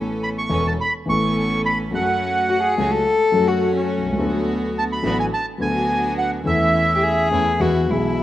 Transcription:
0.00 0.45 A1 medium
0.00 0.45 A2 medium
0.00 0.45 E3 medium
0.00 0.45 B3 medium
0.00 0.46 B3 medium
0.00 0.46 C#4 medium
0.00 0.46 A4 medium
0.23 0.29 B5 medium
0.38 0.67 C#6 medium
0.49 0.74 E1 medium
0.49 0.74 E2 medium
0.49 0.74 E3 medium
0.49 0.74 B3 medium
0.49 0.74 C#4 medium
0.49 0.74 A4 medium
0.67 0.73 A5 medium
0.81 0.93 B5 medium
1.06 1.89 A1 medium
1.06 1.89 A2 medium
1.06 1.88 E3 medium
1.06 1.88 B3 medium
1.06 1.89 B3 medium
1.06 1.89 C#4 medium
1.06 1.89 A4 medium
1.06 1.62 C#6 medium
1.10 1.90 A4 medium
1.66 1.78 B5 medium
1.92 2.74 F#2 medium
1.92 2.74 F#3 medium
1.92 2.73 A3 medium
1.92 2.73 C#4 medium
1.92 2.74 C#4 medium
1.92 2.74 F#4 medium
1.92 2.75 A4 medium
1.92 2.74 F#5 medium
2.50 2.63 F#4 medium
2.63 2.93 G#4 medium
2.77 3.01 C#2 medium
2.77 3.02 C#3 medium
2.77 3.01 F#3 medium
2.77 3.01 A3 medium
2.77 3.01 C#4 medium
2.77 3.01 F#4 medium
2.77 3.02 A4 medium
2.91 3.49 A4 loud
3.32 4.15 F#2 medium
3.32 4.15 F#3 medium
3.32 4.15 A3 medium
3.32 4.15 C#4 medium
3.32 4.15 F#4 medium
3.32 4.16 A4 medium
3.48 3.76 F#4 medium
3.77 4.58 C#4 medium
3.98 4.05 B1 soft
4.04 4.12 C2 medium
4.12 4.19 C#2 medium
4.16 4.99 D2 medium
4.16 4.99 D3 medium
4.16 5.00 D3 medium
4.16 4.98 F#3 medium
4.16 4.99 B3 medium
4.16 4.99 F#4 medium
4.16 5.00 F#4 medium
4.20 5.00 A4 medium
4.78 4.84 A5 medium
4.92 5.17 B5 medium
5.03 5.27 A1 medium
5.03 5.27 A2 medium
5.03 5.27 F#3 medium
5.03 5.27 B3 medium
5.03 5.27 D4 medium
5.03 5.28 F#4 medium
5.03 5.27 A4 medium
5.20 5.26 G#5 medium
5.34 5.46 A5 medium
5.58 6.41 D2 medium
5.58 6.41 D3 medium
5.58 6.40 F#3 medium
5.58 6.41 B3 medium
5.58 6.41 D4 medium
5.58 6.41 F#4 medium
5.58 6.14 G#5 medium
5.62 6.42 A4 medium
6.18 6.31 F#5 medium
6.45 7.27 E2 medium
6.45 7.27 E3 medium
6.45 7.27 A3 medium
6.45 7.27 C#4 medium
6.45 7.28 C#4 medium
6.45 7.27 E4 medium
6.45 7.28 A4 medium
6.45 7.28 E5 medium
6.95 7.04 G4 medium
7.03 7.62 G#4 medium
7.31 7.56 E2 medium
7.31 7.56 E3 medium
7.31 7.56 A3 medium
7.31 7.56 C#4 medium
7.31 7.56 E4 medium
7.31 7.56 A4 medium
7.59 7.84 E2 medium
7.59 7.84 E3 medium
7.59 7.84 G#3 medium
7.59 7.85 G#3 medium
7.59 7.84 B3 medium
7.59 7.85 B3 medium
7.59 7.85 E4 medium
7.59 7.92 F#4 medium
7.59 7.85 G#4 medium
7.88 8.23 B1 medium
7.88 8.23 B2 medium
7.88 8.23 E3 medium
7.88 8.23 G#3 medium
7.88 8.23 B3 medium
7.88 8.23 E4 medium
7.92 8.23 G#4 medium

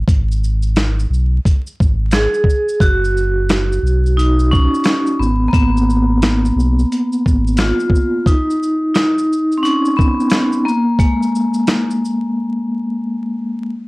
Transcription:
0.08 1.06 G#1 loud
0.08 kick loud
0.08 closed hi-hat medium
0.08 shaker medium
0.32 shaker soft
0.44 shaker medium
0.62 shaker medium
0.76 snare loud
0.76 closed hi-hat medium
0.76 shaker medium
1.00 shaker soft
1.10 1.39 B1 loud
1.10 shaker soft
1.45 kick medium
1.45 closed hi-hat medium
1.45 shaker medium
1.67 shaker soft
1.80 2.27 G#1 medium
1.80 kick medium
1.80 shaker soft
2.11 2.83 G#4 loud
2.11 snare loud
2.11 closed hi-hat medium
2.11 shaker medium
2.34 shaker soft
2.44 kick medium
2.50 shaker medium
2.69 shaker medium
2.80 3.79 F#1 loud
2.80 4.21 F#4 loud
2.80 kick loud
2.80 closed hi-hat medium
2.80 shaker medium
3.05 shaker soft
3.17 shaker soft
3.49 snare loud
3.49 closed hi-hat medium
3.49 shaker medium
3.72 shaker medium
3.82 4.68 B1 loud
3.87 shaker soft
4.06 shaker soft
4.17 4.49 D#4 loud
4.17 closed hi-hat medium
4.17 shaker medium
4.39 shaker soft
4.51 5.15 C#4 loud
4.51 kick medium
4.51 shaker medium
4.74 shaker soft
4.84 snare loud
4.84 closed hi-hat medium
4.84 shaker medium
5.07 shaker soft
5.19 5.49 G#1 medium
5.19 5.49 B3 medium
5.19 shaker medium
5.48 5.53 A#3 medium
5.53 6.51 G#1 loud
5.53 7.64 B3 loud
5.53 kick loud
5.53 closed hi-hat medium
5.53 shaker medium
5.77 shaker soft
5.90 shaker soft
6.22 snare loud
6.22 closed hi-hat medium
6.22 shaker medium
6.45 shaker medium
6.56 6.85 B1 loud
6.60 shaker medium
6.79 shaker soft
6.92 closed hi-hat medium
6.92 shaker medium
7.12 shaker soft
7.26 7.73 G#1 medium
7.26 kick medium
7.26 shaker soft
7.47 shaker soft
7.57 8.28 F4 medium
7.57 snare loud
7.57 closed hi-hat medium
7.57 shaker medium
7.80 shaker soft
7.90 kick medium
7.96 shaker soft
8.26 8.90 D#4 loud
8.26 kick loud
8.26 closed hi-hat medium
8.26 shaker medium
8.50 shaker medium
8.63 shaker medium
8.94 9.59 D#4 medium
8.94 snare loud
8.94 closed hi-hat medium
8.94 shaker medium
9.18 shaker medium
9.33 shaker medium
9.52 shaker soft
9.58 9.63 C4 medium
9.63 9.98 C#4 loud
9.63 closed hi-hat medium
9.63 shaker medium
9.85 shaker soft
9.97 10.67 B3 medium
9.97 kick medium
9.97 shaker soft
10.20 shaker soft
10.30 snare loud
10.30 closed hi-hat medium
10.30 shaker medium
10.52 shaker soft
10.65 10.80 A#3 medium
10.65 shaker soft
10.99 12.99 G#3 medium
10.99 kick medium
10.99 closed hi-hat medium
10.99 shaker medium
11.23 shaker soft
11.35 shaker medium
11.54 shaker soft
11.67 snare loud
11.67 closed hi-hat medium
11.67 shaker medium
11.91 shaker soft
12.05 shaker medium

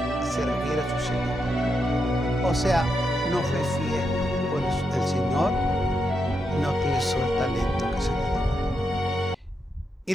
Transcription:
0.00 0.27 B1 medium
0.00 0.27 B2 medium
0.00 0.96 B2 medium
0.00 0.12 B3 medium
0.00 0.27 B3 medium
0.00 1.01 B3 medium
0.00 0.28 D4 loud
0.00 0.31 G4 loud
0.00 1.08 D5 loud
0.00 0.30 E5 loud
0.00 0.31 E5 medium
0.13 0.31 D4 medium
0.30 3.40 B1 medium
0.30 3.40 B2 medium
0.30 3.39 B3 medium
0.30 0.49 B3 medium
0.30 3.39 D4 medium
0.30 1.45 F#4 loud
0.30 1.45 D5 loud
0.30 1.17 D5 loud
0.30 3.40 F#5 medium
0.51 0.70 F#3 medium
0.70 0.89 D3 medium
0.90 1.08 F#3 medium
1.07 1.27 B3 medium
1.07 1.46 B4 medium
1.29 1.46 D4 medium
1.45 1.64 B3 medium
1.45 1.82 G4 medium
1.45 1.83 C#5 medium
1.45 1.82 E5 loud
1.45 1.82 E5 medium
1.66 1.84 F#3 medium
1.81 2.02 D3 medium
1.81 2.64 B4 medium
1.81 2.23 D5 medium
1.81 2.64 F#5 medium
1.81 2.65 F#5 medium
2.05 2.24 F#3 medium
2.22 2.45 B3 medium
2.22 2.63 E5 medium
2.46 2.66 D4 medium
2.63 3.06 D5 loud
2.63 3.42 D5 loud
2.63 3.43 B5 medium
2.63 3.42 B5 loud
2.68 2.87 B3 medium
2.87 3.06 F#3 medium
3.04 3.25 D3 medium
3.04 3.45 B4 medium
3.26 7.16 F#2 medium
3.26 3.45 F#3 medium
3.30 7.20 C#3 medium
3.35 7.25 F#3 medium
3.42 6.43 F#1 medium
3.42 4.55 F#2 loud
3.42 6.43 F#2 medium
3.42 3.63 C#3 medium
3.42 6.30 F#3 medium
3.42 6.30 C#4 medium
3.42 6.44 F#4 medium
3.42 3.84 C#5 medium
3.42 4.59 C#5 loud
3.42 4.57 A#5 medium
3.42 4.60 A#5 loud
3.66 3.84 F#3 medium
3.82 4.03 A#3 medium
3.82 4.23 A#4 medium
4.04 4.22 C#4 medium
4.21 4.42 A#3 medium
4.21 4.59 F#4 medium
4.42 4.60 F#3 medium
4.60 4.79 C#3 medium
4.60 5.00 A#4 medium
4.60 4.96 A#4 medium
4.60 4.96 F#5 medium
4.60 4.97 F#5 loud
4.81 4.99 F#3 medium
4.97 5.16 A#3 medium
4.97 6.07 A#4 medium
4.97 5.34 C#5 medium
4.97 6.08 F#5 loud
4.97 6.08 F#5 medium
5.19 5.36 C#4 medium
5.35 5.54 A#3 medium
5.35 5.75 B4 medium
5.55 5.73 F#3 medium
5.74 5.92 C#3 medium
5.74 6.21 A#4 medium
5.93 6.10 F#3 medium
6.10 6.29 A#3 medium
6.10 6.28 G4 medium
6.10 6.28 E5 loud
6.10 6.28 E5 medium
6.28 6.48 C#4 medium
6.28 6.47 B4 medium
6.28 6.47 G5 loud
6.28 6.47 G5 medium
6.47 9.35 F#1 medium
6.47 9.35 F#2 medium
6.47 9.35 C#3 medium
6.47 9.35 F#3 medium
6.47 6.66 F#3 medium
6.47 6.65 A#3 medium
6.47 7.59 A#4 loud
6.47 6.82 A#4 medium
6.47 7.57 F#5 loud
6.47 7.59 F#5 loud
6.67 6.85 F#3 medium
6.85 7.03 C#3 medium
6.85 7.24 B4 medium
7.03 7.22 F#3 medium
7.22 7.41 A#3 medium
7.22 7.99 C#5 medium
7.42 7.60 C#4 medium
7.59 7.79 A#3 medium
7.59 7.97 B4 medium
7.59 7.97 G5 medium
7.59 7.97 G5 loud
7.79 7.97 F#3 medium
7.96 8.14 C#3 medium
7.96 8.71 A#4 medium
7.96 8.37 A#4 loud
7.96 8.70 F#5 loud
7.96 8.44 F#5 loud
8.16 8.34 F#3 medium
8.34 8.53 A#3 medium
8.34 8.74 D5 medium
8.54 8.72 C#4 medium
8.72 8.92 A#3 medium
8.72 9.35 A#4 loud
8.72 9.35 C#5 medium
8.72 9.35 F#5 loud
8.92 9.12 F#3 medium
9.12 9.32 C#3 medium

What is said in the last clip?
a servir a su Señor. O sea, no fue fiel con el Señor, no utilizó el talento que se le dio. Y